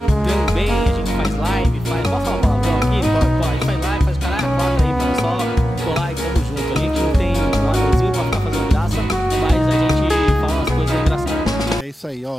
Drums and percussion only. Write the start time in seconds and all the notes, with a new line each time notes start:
0.08 kick, closed hi-hat
0.27 closed hi-hat, tambourine
0.48 cross-stick, closed hi-hat
0.66 open hi-hat, tambourine
0.86 kick, closed hi-hat
1.06 closed hi-hat, tambourine
1.25 cross-stick, closed hi-hat
1.45 closed hi-hat, tambourine
1.65 kick, closed hi-hat
1.85 closed hi-hat, tambourine
2.05 cross-stick, closed hi-hat
2.24 closed hi-hat, tambourine
2.43 kick, closed hi-hat
2.63 closed hi-hat, tambourine
2.82 cross-stick, closed hi-hat
3.02 closed hi-hat, tambourine
3.21 kick, closed hi-hat
3.42 closed hi-hat, tambourine
3.62 cross-stick, closed hi-hat
3.82 closed hi-hat, tambourine
4.01 kick, closed hi-hat
4.21 closed hi-hat, tambourine
4.39 cross-stick, closed hi-hat
4.59 closed hi-hat, tambourine
4.79 kick, closed hi-hat
5.00 closed hi-hat, tambourine
5.18 cross-stick, closed hi-hat
5.39 closed hi-hat, tambourine
5.57 kick, closed hi-hat
5.77 closed hi-hat, tambourine
5.96 cross-stick, closed hi-hat
6.17 closed hi-hat, tambourine
6.36 kick, closed hi-hat
6.57 closed hi-hat, tambourine
6.76 cross-stick, closed hi-hat
6.96 closed hi-hat, tambourine
7.15 kick, closed hi-hat
7.34 closed hi-hat, tambourine
7.53 cross-stick, closed hi-hat
7.74 closed hi-hat, tambourine
7.92 kick, closed hi-hat
8.14 closed hi-hat, tambourine
8.33 cross-stick, closed hi-hat
8.53 closed hi-hat, tambourine
8.71 kick, closed hi-hat
8.91 closed hi-hat, tambourine
9.10 cross-stick, closed hi-hat
9.30 closed hi-hat, tambourine
9.49 kick, closed hi-hat
9.71 closed hi-hat, tambourine
9.89 cross-stick, closed hi-hat
10.10 closed hi-hat, tambourine
10.28 kick, closed hi-hat
10.48 closed hi-hat, tambourine
10.67 cross-stick, closed hi-hat
10.87 closed hi-hat, tambourine
11.06 kick, closed hi-hat
11.27 closed hi-hat, tambourine
11.46 snare
11.59 snare
11.67 tambourine
11.72 snare